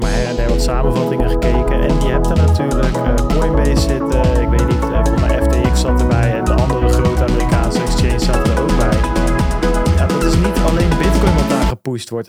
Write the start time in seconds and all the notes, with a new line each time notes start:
0.01 E1 B2 E3 G#3 B3 E4 G#4 B4, snare, crash
0.14 G#3
0.25 B3 E4 G#4 B4
0.37 E1 B3 E4 G#4 B4
0.48 F#1 B3 E4 G#4 B4, muted clean electric guitar stroke, snare
0.60 G#5, muted clean electric guitar stroke
0.72 E1
0.83 B3 E4 G#4 B4 E6, muted clean electric guitar stroke
0.96 snare
1.07 muted clean electric guitar stroke
1.19 E1 B3 E4 G#4 B4
1.30 B3 E4 G#4 B4, muted clean electric guitar stroke
1.42 G#1 E5, muted clean electric guitar stroke, snare
1.54 B3 E4 G#4 B4 G#5
1.65 F1 B3 E4 G#4 B4
1.78 muted clean electric guitar stroke
1.89 E1 E3 B3 E4 G#4 B4 D#5, snare
2.01 G#3, closed hi-hat
2.12 E1 B3 E4 G#4 B4
2.24 B3 E4 G#4 B4, closed hi-hat
2.36 E2, muted clean electric guitar stroke, snare
2.48 G#5, muted clean electric guitar stroke, closed hi-hat
2.59 B3 E4 G#4 C#5
2.71 E1 E6, muted clean electric guitar stroke, closed hi-hat
2.83 muted clean electric guitar stroke, snare
2.94 B3 E4 G#4 B4 C#5, closed hi-hat
3.06 F#1 B3 E4 G#4 B4
3.18 muted clean electric guitar stroke, closed hi-hat
3.30 E1 E5, muted clean electric guitar stroke, snare
3.41 B3 E4 G#4 B4 G#5, closed hi-hat
3.53 A1 C#3 A3 C#4 E4 A4 C#5
3.65 closed hi-hat
3.77 E3 C#4 E4 A4 C#5, kick, snare
3.88 A3, closed hi-hat
4.00 C#4 E4 A4 C#5
4.12 A1 C#4 E4 A4 C#5, closed hi-hat
4.23 A1 C#4 E4 A4 C#5, muted clean electric guitar stroke, kick, snare
4.35 A5, muted clean electric guitar stroke, closed hi-hat
4.47 B1
4.58 C#4 E4 A4 B4 E6, muted clean electric guitar stroke, closed hi-hat
4.71 muted clean electric guitar stroke, kick, snare
4.82 C#4 E4 A4 C#5, closed hi-hat
4.94 A1 C#4 E4 A4 C#5
5.05 C#4 E4 A4 C#5, muted clean electric guitar stroke, closed hi-hat
5.17 A1 E5, muted clean electric guitar stroke, kick, snare
5.29 C#4 E4 A4 C#5 A5, closed hi-hat
5.41 C2 C#4 E4 A4 C#5
5.53 muted clean electric guitar stroke, closed hi-hat
5.64 B1 B2 D#3 F#3 B3 D#4 F#4 B4, kick, snare
5.76 F#3, closed hi-hat
5.87 B1 B3 D#4 F#4 B4
5.99 B3 D#4 F#4 B4, closed hi-hat
6.11 B2, kick, snare
6.23 F#5, muted clean electric guitar stroke, closed hi-hat
6.34 B3 D#4 F#4 A4
6.46 B1 D#6, muted clean electric guitar stroke, closed hi-hat
6.58 muted clean electric guitar stroke, kick, snare
6.70 B3 D#4 F#4 B4, closed hi-hat
6.81 B1 B3 D#4 F#4 B4
6.93 muted clean electric guitar stroke, closed hi-hat
7.05 C#2 B3 D#4 F#4 B4 D#5, kick, snare
7.16 B3 D#4 F#4 B4 F#5, muted clean electric guitar stroke, closed hi-hat
7.28 F1, muted clean electric guitar stroke, snare
7.40 B3 D#4 F#4 B4, closed hi-hat
7.52 E1 E3 G#3 B3 E4 G#4 B4, kick, snare, riser, shaker
7.64 G#3, closed hi-hat, shaker
7.75 B3 E4 G#4 B4, snare, shaker
7.87 E1 B3 E4 G#4 B4, closed hi-hat, shaker
7.98 F#1 B3 E4 G#4 B4, muted clean electric guitar stroke, kick, snare, shaker
8.10 G#5, muted clean electric guitar stroke, closed hi-hat, shaker
8.22 E1, snare, shaker
8.33 B3 E4 G#4 C#5 E6, muted clean electric guitar stroke, closed hi-hat, shaker
8.45 muted clean electric guitar stroke, kick, snare, shaker
8.57 B3 E4 G#4 B4, closed hi-hat, shaker
8.68 E1 B3 E4 G#4 B4, snare, shaker
8.80 B3 E4 G#4 C#5, muted clean electric guitar stroke, closed hi-hat, shaker
8.92 G#1 E5, muted clean electric guitar stroke, kick, snare, shaker
9.04 B3 E4 G#4 B4 G#5, closed hi-hat, shaker
9.15 F1 B3 E4 G#4 B4 C#5, snare, shaker
9.27 muted clean electric guitar stroke, closed hi-hat, shaker
9.39 E1 E3 B3 E4 G#4 B4, kick, snare, shaker
9.51 G#3, closed hi-hat, shaker
9.62 E1 B3 E4 G#4 B4, snare, shaker
9.74 B3 E4 G#4 B4, closed hi-hat, shaker
9.86 E2, muted clean electric guitar stroke, kick, snare, shaker
9.98 G#5, muted clean electric guitar stroke, closed hi-hat, shaker
10.09 B3 E4 G#4 B4, snare, shaker
10.21 E1 E6, muted clean electric guitar stroke, closed hi-hat, shaker
10.33 muted clean electric guitar stroke, kick, snare, shaker
10.44 B3 E4 G#4 B4, closed hi-hat, shaker
10.56 F#1 B3 E4 G#4 B4, snare, shaker
10.68 muted clean electric guitar stroke, snare, closed hi-hat, shaker
10.80 E1 E5, muted clean electric guitar stroke, kick, snare, shaker
10.91 B3 E4 G#4 B4 G#5, snare, closed hi-hat, shaker
11.03 A1 C#3 A3 C#4 E4 A4 C#5, snare, shaker
11.15 muted clean electric guitar stroke, snare, closed hi-hat, shaker
11.27 E3 A3 C#4 E4 A4, kick, snare, shaker
11.38 A3, snare, closed hi-hat, shaker
11.50 A3 C#4 E4 A4, snare, open hi-hat, shaker
11.62 A1 A3 C#4 E4 A4, snare, closed hi-hat, shaker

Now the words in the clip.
Maar her en der wat samenvattingen gekeken. En je hebt er natuurlijk uh, Coinbase zitten. Ik weet niet, volgens mij FTX zat erbij. En de andere grote Amerikaanse exchange zaten er ook bij. Ja, dat is niet alleen Bitcoin wat daar gepusht wordt.